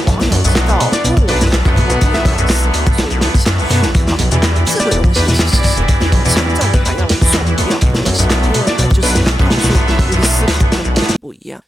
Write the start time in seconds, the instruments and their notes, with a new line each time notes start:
Already playing: string section B3 F#4 A4 C#5 D5
0.07 analog synth bass B1, acid bass B1, kick, closed hi-hat, shaker
0.20 snare, high conga, shaker
0.31 acid bass B1, analog synth bass F#2, closed hi-hat, open hi-hat, muted conga, low conga
0.44 analog synth bass B1, acid bass F#2, horn section D3 F#3 A3 B3, shaker
0.55 snare, clap, closed hi-hat, high conga, shaker
0.68 acid bass B1, closed hi-hat, shaker
0.80 acid bass B2, closed hi-hat, open hi-hat, muted conga
0.92 horn section D3 F#3 A3 D4, digital synth lead D5, snare, high conga, shaker
1.04 acid bass B1, analog synth bass B2, closed hi-hat, shaker
1.17 kick, muted conga, shaker
1.28 analog synth bass B1, acid bass B1, horn section D3 F#3 A3 D4, digital synth lead B4, open hi-hat
1.41 acid bass F#2, snare, high conga, shaker
1.53 snare, clap, closed hi-hat, shaker
1.65 analog synth bass F#2, horn section D3 F#3 A3 B3, acid bass D3, kick, muted conga, shaker
1.76 acid bass B2, string section B4, kick, closed hi-hat, open hi-hat, high conga
1.89 acid bass B1, analog synth bass B2, shaker
2.01 acid bass B1, kick, closed hi-hat, muted conga, shaker
2.14 acid bass B1, digital synth lead E5, snare, high conga, shaker
2.25 analog synth bass F#2, acid bass D3, kick, closed hi-hat, open hi-hat, low conga
2.38 analog synth bass B1, acid bass F#2, horn section D3 F#3 A3 B3, shaker
2.49 snare, clap, closed hi-hat, muted conga, high conga, shaker
2.62 shaker
2.74 acid bass D2, closed hi-hat, open hi-hat
2.86 acid bass B2, horn section D3 F#3 A3 B3, kick, muted conga, high conga, shaker
2.98 acid bass B1, snare, closed hi-hat, shaker
3.10 acid bass B1, closed hi-hat, shaker
3.21 acid bass C#2, horn section D3 F#3 A3 B3, snare, closed hi-hat, open hi-hat
3.34 kick, muted conga, high conga, shaker
3.46 acid bass F#2, snare, clap, closed hi-hat, shaker
3.59 acid bass B1, horn section D3 F#3 A3 B3, shaker
3.70 acid bass F#2, analog synth bass B2, horn section D3 F#3 A3 B3, closed hi-hat, open hi-hat, muted conga, high conga
3.83 acid bass A1, snare, shaker
3.95 analog synth bass E2, acid bass E2, string section E3 E4 G4 D5, kick, closed hi-hat, shaker
4.07 snare, high conga, shaker
4.18 analog synth bass B1, acid bass E2, closed hi-hat, open hi-hat, low conga
4.31 analog synth bass E2, acid bass B2, horn section E3 G3 B3 D4 E4, muted conga, shaker
4.43 snare, clap, closed hi-hat, high conga, shaker
4.56 acid bass E2, closed hi-hat, shaker
4.67 acid bass E3, closed hi-hat, open hi-hat, muted conga
4.79 horn section G3 B3 D4 G4, digital synth lead D5, snare, high conga, shaker
4.91 analog synth bass E1, acid bass E2, closed hi-hat, shaker
5.04 kick, shaker
5.15 acid bass E2, analog synth bass E2, horn section G3 B3 D4 G4, digital synth lead B4, open hi-hat, muted conga
5.28 acid bass B2, snare, high conga, shaker
5.39 snare, clap, closed hi-hat, shaker
5.52 analog synth bass B1, horn section E3 G3 B3 D4 E4, acid bass G3, digital synth lead D5, kick, muted conga, shaker
5.64 acid bass E3, digital synth lead D5, kick, closed hi-hat, open hi-hat, high conga
5.77 analog synth bass E1, acid bass E2, shaker
5.88 acid bass E2, kick, closed hi-hat, shaker
6.00 acid bass E2, snare, muted conga, high conga, shaker
6.12 analog synth bass B1, acid bass G3, kick, closed hi-hat, open hi-hat, low conga
6.25 analog synth bass E2, acid bass B2, horn section E3 G3 B3 D4 E4, shaker
6.36 snare, clap, closed hi-hat, muted conga, high conga, shaker
6.49 shaker
6.61 acid bass G2, closed hi-hat, open hi-hat
6.73 horn section E3 G3 B3 D4 E4, acid bass E3, digital synth lead B4, kick, high conga, shaker
6.85 acid bass E2, digital synth lead B4, closed hi-hat, muted conga, shaker
6.98 acid bass E2, shaker
7.09 acid bass E2, snare, closed hi-hat, open hi-hat
7.21 analog synth bass E2, horn section E3 G3 B3 D4 E4, kick, muted conga, high conga, shaker
7.33 acid bass E2, snare, clap, closed hi-hat, shaker
7.46 acid bass E3, shaker
7.58 acid bass B1, horn section D3 F#3 A3 B3, string section B3 F#4 A4 C#5 D5, closed hi-hat, open hi-hat, high conga
7.70 snare, muted conga, shaker
7.81 analog synth bass B1, acid bass B1, kick, closed hi-hat, shaker
7.94 snare, high conga, shaker
8.05 acid bass B1, analog synth bass F#2, closed hi-hat, open hi-hat, muted conga, low conga
8.19 analog synth bass B1, acid bass F#2, horn section D3 F#3 A3 B3, shaker
8.30 snare, clap, closed hi-hat, high conga, shaker
8.43 acid bass B1, closed hi-hat, shaker
8.54 acid bass B2, closed hi-hat, open hi-hat, muted conga
8.67 horn section D3 F#3 A3 D4, digital synth lead D5, snare, high conga, shaker
8.78 acid bass B1, analog synth bass B2, closed hi-hat, shaker
8.90 kick, muted conga, shaker
9.03 acid bass B1, analog synth bass B1, horn section D3 F#3 A3 D4, digital synth lead B4, open hi-hat
9.15 acid bass F#2, snare, high conga, shaker
9.27 snare, clap, closed hi-hat, shaker
9.39 analog synth bass F#2, acid bass D3, horn section D3 F#3 A3 B3, kick, muted conga, shaker
9.50 acid bass B2, snare, closed hi-hat, open hi-hat, high conga
9.58 snare, closed hi-hat
9.64 acid bass B1, analog synth bass B2, snare, closed hi-hat, shaker
9.69 snare, closed hi-hat
9.75 acid bass B1, kick, closed hi-hat, muted conga, shaker
9.87 acid bass B1, digital synth lead E5, snare, high conga, shaker
9.99 analog synth bass F#2, acid bass D3, kick, closed hi-hat, open hi-hat, low conga
10.12 analog synth bass B1, acid bass F#2, horn section D3 F#3 A3 B3, shaker
10.23 snare, clap, closed hi-hat, muted conga, high conga, shaker
10.36 shaker
10.48 acid bass D2, snare, closed hi-hat, open hi-hat
10.60 acid bass B2, horn section D3 F#3 A3 B3, kick, muted conga, high conga, shaker
10.72 acid bass B1, snare, closed hi-hat, shaker
10.85 acid bass B1, shaker
10.96 acid bass A1, horn section D3 F#3 A3 B3, snare, closed hi-hat, open hi-hat
11.02 snare, closed hi-hat
11.09 snare, closed hi-hat, muted conga, high conga, shaker